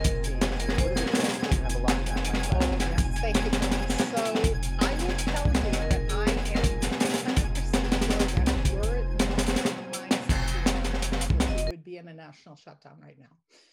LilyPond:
<<
  \new Staff \with { instrumentName = "Synth texture" } { \time 4/4 \key f \minor \tempo 4 = 164 aes''1~ | aes''1~ | aes''1~ | aes''1~ |
aes''1~ | aes''1~ | aes''1 | r1 | }
  \new Staff \with { instrumentName = "Vibraphone" } { \time 4/4 \key f \minor bes'16 r4 r16 bes'8 c''8 bes'8. r8. | r1 | r1 | r2. r16 ees''16 ees''16 bes'16 |
bes'16 r16 aes'8 r8. bes'16 r2 | r1 | r1 | r2. r16 ees''16 ees''16 bes'16 | }
  \new Staff \with { instrumentName = "Ambient pad" } { \time 4/4 \key f \minor << { aes'1 | g1~ | g1 | aes'1~ |
aes'1 | c''1~ | c''1 | aes'1 | } \\ { <c' ees' f'>1~ | <c' ees' f'>1~ | <c' ees' f'>1~ | <c' ees' f'>1~ |
<c' ees' f'>1~ | <c' ees' f'>1~ | <c' ees' f'>1 | <c' ees' f'>1 | } >> }
  \new Staff \with { instrumentName = "808-style bass" } { \clef bass \time 4/4 \key f \minor f,,2~ f,,8. r4 r16 | f,,2~ f,,8. c,8 f,,8. | f,,2~ f,,8. r4 r16 | f,,2~ f,,8. c,8 f,,8. |
f,,2~ f,,8. r4 r16 | f,,2~ f,,8. c,8 f,,8. | f,,2 r2 | f,,2~ f,,8. c,8 f,,8. | }
  \new DrumStaff \with { instrumentName = "Drums" } \drummode { \time 4/4 <hh bd>8 hh8 <hh sn>16 sn16 hh16 sn16 <hh bd>8 <hh sn>16 sn16 <hh sn>32 <hh sn>32 <hh sn>32 <hh sn>32 hh16 sn16 | <hh bd>8 hh8 <hh sn>16 sn16 hh16 sn16 hh16 sn16 hh16 bd16 <hh sn>16 sn16 <hh sn>8 | <hh bd>8 hh8 <hh sn>16 sn16 <hh sn>16 <hh sn>16 <hh sn>16 sn16 <hh sn>16 <hh sn>16 sn16 <hh sn>16 hh16 sn16 | <hh bd>8 hh8 <hh sn>16 sn16 <hh sn>16 sn16 hh16 sn16 hh16 bd16 <hh sn>16 sn16 <hh sn>8 |
<hh bd>8 hh8 <hh sn>16 sn16 hh16 sn16 <hh bd>8 <hh sn>16 sn16 <hh sn>32 <hh sn>32 <hh sn>32 <hh sn>32 hh16 sn16 | <hh bd>8 hh8 <hh sn>16 sn16 <hh sn>16 <hh sn>16 <hh sn>16 <hh sn>16 hh16 bd16 <hh sn>16 sn16 <hh bd>8 | hh4 <hh sn>16 sn16 <hh sn>16 <hh sn>16 <hh sn>16 <hh sn>8. hh8 <hh sn>16 sn16 | <cymc hh bd>8 hh8 <hh sn>16 sn16 <hh sn>16 sn16 hh16 sn16 hh16 bd16 <hh sn>16 sn16 hh8 | }
>>